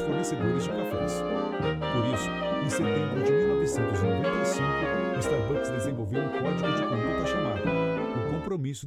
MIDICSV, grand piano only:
0, 0, Header, 1, 2, 480
1, 0, Start_track
1, 0, Key_signature, -3, "major"
1, 0, Tempo, 302419
1, 608, Time_signature, 4, 2, 24, 8
1, 13456, End_track
2, 0, Start_track
2, 0, Title_t, "Grand piano"
2, 0, Program_c, 0, 0
2, 128, Note_on_c, 0, 55, 47
2, 134, Note_on_c, 0, 62, 41
2, 139, Note_on_c, 0, 63, 44
2, 148, Note_on_c, 0, 65, 54
2, 445, Note_off_c, 0, 55, 0
2, 447, Note_off_c, 0, 62, 0
2, 450, Note_off_c, 0, 63, 0
2, 455, Note_off_c, 0, 65, 0
2, 613, Note_on_c, 0, 41, 64
2, 1023, Note_off_c, 0, 41, 0
2, 1093, Note_on_c, 0, 56, 47
2, 1099, Note_on_c, 0, 63, 43
2, 1105, Note_on_c, 0, 65, 48
2, 1407, Note_off_c, 0, 56, 0
2, 1410, Note_off_c, 0, 63, 0
2, 1413, Note_off_c, 0, 65, 0
2, 1588, Note_on_c, 0, 34, 59
2, 1595, Note_on_c, 0, 50, 56
2, 1992, Note_off_c, 0, 34, 0
2, 1995, Note_off_c, 0, 50, 0
2, 2048, Note_on_c, 0, 56, 48
2, 2050, Note_on_c, 0, 58, 43
2, 2051, Note_on_c, 0, 60, 40
2, 2053, Note_on_c, 0, 62, 42
2, 2062, Note_on_c, 0, 67, 53
2, 2365, Note_off_c, 0, 56, 0
2, 2366, Note_off_c, 0, 58, 0
2, 2367, Note_off_c, 0, 60, 0
2, 2367, Note_off_c, 0, 62, 0
2, 2372, Note_off_c, 0, 67, 0
2, 2535, Note_on_c, 0, 39, 59
2, 2944, Note_off_c, 0, 39, 0
2, 3002, Note_on_c, 0, 55, 44
2, 3015, Note_on_c, 0, 63, 52
2, 3018, Note_on_c, 0, 60, 42
2, 3322, Note_off_c, 0, 55, 0
2, 3328, Note_off_c, 0, 63, 0
2, 3330, Note_off_c, 0, 60, 0
2, 3486, Note_on_c, 0, 34, 60
2, 3900, Note_off_c, 0, 34, 0
2, 3976, Note_on_c, 0, 60, 44
2, 3978, Note_on_c, 0, 55, 48
2, 3984, Note_on_c, 0, 63, 55
2, 4289, Note_off_c, 0, 60, 0
2, 4290, Note_off_c, 0, 55, 0
2, 4293, Note_off_c, 0, 63, 0
2, 4457, Note_on_c, 0, 44, 63
2, 4461, Note_on_c, 0, 56, 62
2, 4866, Note_off_c, 0, 44, 0
2, 4868, Note_off_c, 0, 56, 0
2, 4929, Note_on_c, 0, 56, 46
2, 4938, Note_on_c, 0, 58, 43
2, 4939, Note_on_c, 0, 61, 44
2, 4941, Note_on_c, 0, 59, 44
2, 4943, Note_on_c, 0, 66, 54
2, 5245, Note_off_c, 0, 56, 0
2, 5250, Note_off_c, 0, 58, 0
2, 5250, Note_off_c, 0, 61, 0
2, 5251, Note_off_c, 0, 59, 0
2, 5253, Note_off_c, 0, 66, 0
2, 5416, Note_on_c, 0, 37, 60
2, 5825, Note_off_c, 0, 37, 0
2, 5900, Note_on_c, 0, 59, 52
2, 5901, Note_on_c, 0, 61, 48
2, 5904, Note_on_c, 0, 65, 54
2, 5906, Note_on_c, 0, 62, 45
2, 6211, Note_off_c, 0, 59, 0
2, 6211, Note_off_c, 0, 61, 0
2, 6213, Note_off_c, 0, 65, 0
2, 6214, Note_off_c, 0, 62, 0
2, 6367, Note_on_c, 0, 58, 63
2, 6372, Note_on_c, 0, 42, 63
2, 6780, Note_off_c, 0, 58, 0
2, 6783, Note_off_c, 0, 42, 0
2, 6858, Note_on_c, 0, 54, 49
2, 6859, Note_on_c, 0, 58, 45
2, 6865, Note_on_c, 0, 56, 44
2, 6870, Note_on_c, 0, 60, 42
2, 6871, Note_on_c, 0, 65, 51
2, 7170, Note_off_c, 0, 54, 0
2, 7171, Note_off_c, 0, 58, 0
2, 7173, Note_off_c, 0, 56, 0
2, 7176, Note_off_c, 0, 60, 0
2, 7176, Note_off_c, 0, 65, 0
2, 7320, Note_on_c, 0, 37, 60
2, 7736, Note_off_c, 0, 37, 0
2, 7805, Note_on_c, 0, 54, 46
2, 7805, Note_on_c, 0, 56, 47
2, 7817, Note_on_c, 0, 58, 43
2, 7817, Note_on_c, 0, 65, 53
2, 7818, Note_on_c, 0, 60, 44
2, 8123, Note_off_c, 0, 54, 0
2, 8123, Note_off_c, 0, 56, 0
2, 8129, Note_off_c, 0, 58, 0
2, 8129, Note_off_c, 0, 60, 0
2, 8129, Note_off_c, 0, 65, 0
2, 8308, Note_on_c, 0, 36, 64
2, 8711, Note_off_c, 0, 36, 0
2, 8776, Note_on_c, 0, 58, 47
2, 8779, Note_on_c, 0, 60, 46
2, 8783, Note_on_c, 0, 64, 51
2, 9089, Note_off_c, 0, 58, 0
2, 9090, Note_off_c, 0, 60, 0
2, 9092, Note_off_c, 0, 64, 0
2, 9274, Note_on_c, 0, 31, 58
2, 9674, Note_off_c, 0, 31, 0
2, 9755, Note_on_c, 0, 58, 47
2, 9763, Note_on_c, 0, 60, 43
2, 9769, Note_on_c, 0, 64, 56
2, 10057, Note_off_c, 0, 58, 0
2, 10061, Note_off_c, 0, 60, 0
2, 10065, Note_off_c, 0, 64, 0
2, 10206, Note_on_c, 0, 41, 63
2, 10619, Note_off_c, 0, 41, 0
2, 10695, Note_on_c, 0, 56, 50
2, 10698, Note_on_c, 0, 65, 41
2, 10699, Note_on_c, 0, 63, 42
2, 10709, Note_on_c, 0, 67, 52
2, 11008, Note_off_c, 0, 56, 0
2, 11009, Note_off_c, 0, 63, 0
2, 11009, Note_off_c, 0, 65, 0
2, 11015, Note_off_c, 0, 67, 0
2, 11157, Note_on_c, 0, 48, 61
2, 11163, Note_on_c, 0, 36, 59
2, 11574, Note_off_c, 0, 48, 0
2, 11577, Note_off_c, 0, 36, 0
2, 11637, Note_on_c, 0, 56, 47
2, 11637, Note_on_c, 0, 63, 45
2, 11639, Note_on_c, 0, 65, 46
2, 11644, Note_on_c, 0, 67, 58
2, 11958, Note_off_c, 0, 56, 0
2, 11958, Note_off_c, 0, 63, 0
2, 11959, Note_off_c, 0, 65, 0
2, 11962, Note_off_c, 0, 67, 0
2, 12137, Note_on_c, 0, 33, 65
2, 12544, Note_off_c, 0, 33, 0
2, 12616, Note_on_c, 0, 59, 43
2, 12618, Note_on_c, 0, 57, 49
2, 12627, Note_on_c, 0, 62, 47
2, 12628, Note_on_c, 0, 60, 43
2, 12632, Note_on_c, 0, 67, 54
2, 12927, Note_off_c, 0, 59, 0
2, 12928, Note_off_c, 0, 57, 0
2, 12932, Note_off_c, 0, 62, 0
2, 12933, Note_off_c, 0, 60, 0
2, 12935, Note_off_c, 0, 67, 0
2, 13096, Note_on_c, 0, 38, 60
2, 13456, Note_off_c, 0, 38, 0
2, 13456, End_track
0, 0, End_of_file